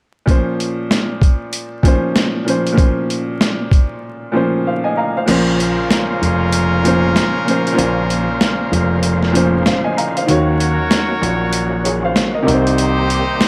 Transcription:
0.26 A#2 F3 C#4, kick, closed hi-hat
0.30 C5
0.60 closed hi-hat
0.91 snare, closed hi-hat
1.22 kick, closed hi-hat
1.53 closed hi-hat
1.83 A#2 F3 C#4, kick, closed hi-hat
1.88 C5
2.16 snare, closed hi-hat
2.45 A#2 F3 C#4, closed hi-hat
2.50 C5
2.67 closed hi-hat
2.72 A#2 F3 C#4
2.77 C5, kick, closed hi-hat
3.10 closed hi-hat
3.41 snare, closed hi-hat
3.71 kick, closed hi-hat
4.32 A#2 F3 C#4
4.37 C5
4.67 C5 F5
4.84 D#5 G#5
4.97 F5 A#5
5.17 C5 F5
5.26 A#1 A#2 C#3 F3 A#3 C#4 F4 A#4 C5, closed hi-hat, crash
5.31 C5
5.60 closed hi-hat
5.91 snare, closed hi-hat
6.22 F1, closed hi-hat
6.52 closed hi-hat
6.83 A#2 F3 C#4, closed hi-hat
6.88 C5
7.16 snare, closed hi-hat
7.45 A#2 F3 C#4, closed hi-hat
7.50 C5
7.67 closed hi-hat
7.72 A#2 F3 C#4
7.77 A#1 C5, closed hi-hat
8.10 closed hi-hat
8.41 snare, closed hi-hat
8.72 F1, closed hi-hat
9.03 closed hi-hat
9.23 snare
9.32 A#2 F3 C#4, closed hi-hat
9.37 C5
9.66 C5 F5, snare, closed hi-hat
9.84 D#5 G#5
9.97 F5 A#5, closed hi-hat
10.17 C5 F5, closed hi-hat
10.26 D#2 D#3 F#3 A#3 C#4 F#4 A#4 C#5, closed hi-hat
10.31 C#5
10.60 closed hi-hat
10.91 snare, closed hi-hat
11.22 A#1, closed hi-hat
11.53 closed hi-hat
11.84 G#4 C#5, closed hi-hat
12.05 C5 F5
12.16 snare, closed hi-hat
12.35 A#4 D#5
12.43 C3 D#3 G3 A#3 C4 D#4 G4 C5
12.47 C2 A#4, closed hi-hat
12.54 C5
12.67 closed hi-hat
12.78 closed hi-hat
13.10 closed hi-hat
13.41 snare, closed hi-hat

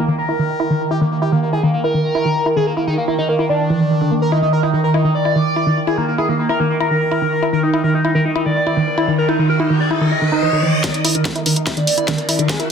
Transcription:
Already playing: D#3
0.08 D#3 A#3
0.18 A#4
0.29 E4
0.39 D#3
0.60 E4
0.70 D#3
0.91 E4 G4
1.01 D#3 A#3
1.11 A#3
1.22 E4 G4
1.32 D#3 A#3
1.42 A#3
1.53 E4 G#4
1.63 D#3 A#3
1.74 A#3
1.84 E4 A#4
1.94 D#3
2.15 E4
2.25 D#3
2.46 E4
2.56 D#3 G#4
2.67 A#3
2.77 A#3 E4
2.87 D#3 D#4
2.98 A#3
3.08 A#3 E4
3.18 D#3 D#4
3.29 A#3
3.39 A#3 E4
3.49 D#3 D4
3.70 E3
3.80 D#3
3.91 D#3
4.01 D3
4.11 A#3
4.22 A#4
4.32 D#4 E4
4.42 D#3 D#4
4.53 A#4
4.63 D#4 E4
4.73 D#3 D#4
4.84 A#4
4.94 D#4 E4
5.05 D#3 D#4
5.15 D5
5.25 E4
5.36 D#3
5.56 E4
5.67 D#3
5.87 E4 G#4
5.98 D#3 A#3
6.08 A#3
6.18 E4 G#4
6.29 D#3 A#3
6.39 A#3
6.49 E4 A#4
6.60 D#3 A#3
6.70 A#3
6.80 E4 A#4
6.91 D#3
7.11 E4
7.22 D#3
7.42 E4
7.53 D#3 A#4, riser
7.63 D#4
7.74 D#4 E4
7.84 D#3 A#4
7.94 D#4
8.05 D#4 E4
8.15 D#3 A#4
8.25 D#4
8.36 D#4 E4
8.46 D#3 D5
8.67 E4
8.77 D#3
8.98 E4
9.08 D#3
9.18 A#4
9.29 D#4 E4
9.39 D#3 D#4
9.49 A#4
9.60 D#4 E4
9.70 D#3 D#4
9.80 D5
9.91 D#4 E4
10.01 D#3 D#4
10.11 D#5
10.22 D#3
10.32 D#4
10.42 E3
10.53 D#3
10.63 E3
10.84 D#3 A#4, kick, snare, closed hi-hat, riser
10.94 D#4, closed hi-hat
11.05 D#4 E4, open hi-hat
11.15 D#3 A#4, closed hi-hat
11.25 A#3 D#4, kick, snare, closed hi-hat
11.36 A#3 D#4 E4, closed hi-hat
11.46 D#3 A#4, open hi-hat
11.56 D#4, closed hi-hat
11.67 E4, kick, snare, closed hi-hat
11.77 D#3 D5, closed hi-hat
11.87 open hi-hat
11.98 E4, closed hi-hat
12.08 D#3 A#3, kick, snare, closed hi-hat
12.18 closed hi-hat
12.29 E4, open hi-hat
12.39 D#3, closed hi-hat
12.49 G#4, kick, snare, closed hi-hat
12.60 A#3 E4, closed hi-hat

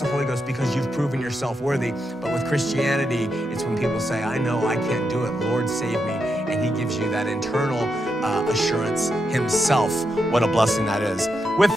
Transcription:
0.04 B2 C#5
0.61 F#3 B3 E4 B4
1.16 B2
1.71 F#3 B3 D#4
2.25 E3 E5
2.40 B3
2.53 E4
2.66 G#3
2.78 E3 C#5
2.92 B3
3.05 E4
3.18 G#3
3.31 E3 B4
3.44 B3
3.57 E4 G#4
3.70 G#3
3.83 E3 C#5
3.97 B3
4.11 E4
4.24 G#3
4.36 D#3 B4
4.49 B3
4.62 F#4 A4
4.75 F#3 C#5
4.88 D#3 B4
5.02 B3
5.15 F#4
5.28 F#3
5.41 D#3 B4
5.55 B3
5.69 F#4
5.82 F#3
5.94 D#3 C#5
6.08 B3 E5
6.21 F#4 D#5
6.34 F#3
6.47 D#3 D#5
6.61 B3
6.74 F#4
6.88 A3
7.01 D#3 B4
7.14 B3
7.28 F#4
7.41 A3
7.54 D#3 A4
7.67 B3
7.80 F#4
7.94 A3
8.06 D#3 B4
8.19 B3
8.33 F#4 G#4
8.46 A3 A4
8.59 E3 G#4
8.73 B3 E4
8.85 E4 F#4
8.99 G#3
9.11 E3 G#4
9.25 B3
9.38 E4 F#4
9.52 G#3 A4
9.65 E3 G#4
9.78 B3
9.91 E4
10.04 G#3
10.17 E3 A4
10.30 B3
10.42 E4 B4
10.55 G#3
10.68 A3 C#5
10.80 C#4
10.93 E4
11.06 A3
11.19 A3 E5
11.33 C#4
11.45 E4 B5
11.58 A3
11.70 A3 A5

